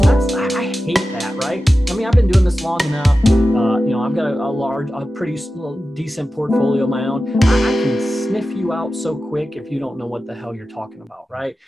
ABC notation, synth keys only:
X:1
M:4/4
L:1/8
Q:"Swing 16ths" 1/4=65
K:Am
V:1 name="Synth keys"
[G,CDEB]6- [G,CDEB] [A,CEGB]- | [A,CEGB]6 [A,B,CEGB]2 | [A,CEGB]8 |]